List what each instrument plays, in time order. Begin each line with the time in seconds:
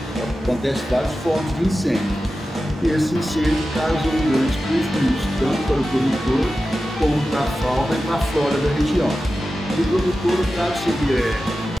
Already playing: distorted electric guitar D3 A3 D4
0.00 picked electric bass B1
0.14 picked electric bass D2, distorted electric guitar D3 A3, snare, open hi-hat
0.30 picked electric bass D2, kick
0.44 picked electric bass D2, distorted electric guitar D3 A3, kick, open hi-hat
0.60 picked electric bass D2
0.74 picked electric bass D2, distorted electric guitar D3 A3 D4, snare, open hi-hat
0.90 kick
1.04 picked electric bass G1, distorted electric guitar G2 D3 G3, kick, open hi-hat
1.20 picked electric bass G1
1.34 picked electric bass E1, distorted electric guitar G2 D3, snare, open hi-hat
1.50 kick
1.64 picked electric bass G1, distorted electric guitar G2 D3, kick, open hi-hat
1.80 picked electric bass G1
1.94 picked electric bass G1, distorted electric guitar G2 D3 G3, snare, open hi-hat
2.10 kick
2.25 picked electric bass G1, distorted electric guitar G2 D3 G3, kick, open hi-hat
2.39 picked electric bass E1
2.55 picked electric bass G1, distorted electric guitar G2 D3, snare, open hi-hat
2.70 picked electric bass G1, kick
2.84 picked electric bass G1, distorted electric guitar G2 D3, kick, snare
2.99 picked electric bass G1, high tom
3.14 picked electric bass G1, distorted electric guitar G2 D3 G3, mid tom
3.29 lead electric guitar B4 B5, floor tom
3.43 picked electric bass D2, distorted electric guitar D3 A3 D4, kick, crash
3.58 picked electric bass D2
3.73 picked electric bass A1, distorted electric guitar D3 A3 D4, lead electric guitar A4 A5, snare, open hi-hat
3.89 picked electric bass D2, kick
3.96 lead electric guitar G4 G5
4.04 picked electric bass D2, distorted electric guitar D3 A3 D4, lead electric guitar F#4 F#5, kick, open hi-hat
4.19 picked electric bass D2, kick
4.26 lead electric guitar E4 E5
4.34 picked electric bass D2, distorted electric guitar D3 A3 D4, snare, open hi-hat
4.47 picked electric bass G1, distorted electric guitar G2 D3 G3, lead electric guitar D4 D5, kick, crash
4.63 picked electric bass G1, distorted electric guitar G2 D3 G3, lead electric guitar E4 E5
4.77 picked electric bass G1, lead electric guitar D4 D5
4.92 picked electric bass G1, distorted electric guitar G2 D3 G3, lead electric guitar D4 D5, snare, open hi-hat
5.08 picked electric bass G1, kick
5.22 picked electric bass G1, distorted electric guitar G2 D3 G3, kick, open hi-hat
5.38 picked electric bass G1, lead electric guitar E4 E5, kick
5.45 lead electric guitar F#4 F#5
5.52 picked electric bass D2, distorted electric guitar G2 D3 G3, lead electric guitar G4 G5, snare, open hi-hat
5.66 picked electric bass A1, distorted electric guitar A2 E3 A3, kick
5.75 lead electric guitar A4 A5
5.82 picked electric bass A1, distorted electric guitar A2 E3 A3, lead electric guitar F#4 F#5, open hi-hat
5.97 picked electric bass A1
6.07 lead electric guitar E4 E5
6.12 picked electric bass E1, distorted electric guitar A2 E3 A3, lead electric guitar F#4 F#5, snare, open hi-hat
6.28 picked electric bass A1, kick
6.36 lead electric guitar G4 G5
6.42 picked electric bass A1, distorted electric guitar A2 E3 A3, lead electric guitar F#4 F#5, kick, open hi-hat
6.57 picked electric bass A1, kick
6.66 lead electric guitar E4 E5
6.71 picked electric bass A1, distorted electric guitar A2 E3 A3, lead electric guitar F#4 F#5, snare, open hi-hat
6.86 picked electric bass A1, distorted electric guitar A2 E3 A3
6.96 lead electric guitar G4 G5
7.02 picked electric bass A1, distorted electric guitar A2 E3 A3, lead electric guitar A4 A5, kick, open hi-hat
7.17 picked electric bass A1, lead electric guitar B4 B5
7.31 picked electric bass A1, distorted electric guitar A2 E3 A3, snare, open hi-hat
7.46 picked electric bass A1, lead electric guitar A4 A5, kick
7.61 picked electric bass A1, distorted electric guitar A2 E3 A3, lead electric guitar A4 A5, kick, open hi-hat
7.76 picked electric bass A1, kick
7.91 picked electric bass C#2, distorted electric guitar A2 E3 A3, snare, open hi-hat
8.20 picked electric bass D2, distorted electric guitar D3 A3 D4, kick, crash
8.36 picked electric bass D2
8.50 picked electric bass A1, distorted electric guitar D3 A3 D4, snare, open hi-hat
8.66 picked electric bass D2, kick
8.80 picked electric bass D2, distorted electric guitar D3 A3 D4, kick, open hi-hat
8.95 picked electric bass D2, kick
9.10 picked electric bass D2, distorted electric guitar D3 A3 D4, snare, open hi-hat
9.24 picked electric bass G1, distorted electric guitar G2 D3, kick, crash
9.28 distorted electric guitar G3
9.39 picked electric bass G1, distorted electric guitar G2 D3 G3
9.54 picked electric bass G1
9.69 picked electric bass G1, distorted electric guitar G2 D3 G3, snare, open hi-hat
9.84 picked electric bass G1, kick
9.98 picked electric bass G1, distorted electric guitar G2 D3 G3, kick, open hi-hat
10.14 picked electric bass G1, kick
10.28 picked electric bass D2, distorted electric guitar G2 D3 G3, lead electric guitar C#4 C#5, snare, open hi-hat
10.42 picked electric bass A1, distorted electric guitar A2 E3 A3, kick, crash
10.57 picked electric bass A1, distorted electric guitar A2 E3 A3, lead electric guitar E4 E5
10.72 picked electric bass A1, lead electric guitar G4 G5
10.87 picked electric bass E1, distorted electric guitar A2 E3 A3, lead electric guitar A4 A5, snare, open hi-hat
11.03 picked electric bass A1, lead electric guitar B4 B5, kick
11.17 picked electric bass A1, distorted electric guitar A2 E3 A3, lead electric guitar C#5 C#6, kick, open hi-hat
11.32 picked electric bass A1, kick
11.46 picked electric bass A1, distorted electric guitar A2 E3 A3, lead electric guitar C#5 C#6, snare, open hi-hat
11.62 picked electric bass A1, lead electric guitar B4 B5
11.75 distorted electric guitar G2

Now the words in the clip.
acontece vários focos de incêndio. E esse incêndio causa grandes prejuízos, tanto para o produtor como para a fauna e para a flora da região. No produtor, o caso seria é,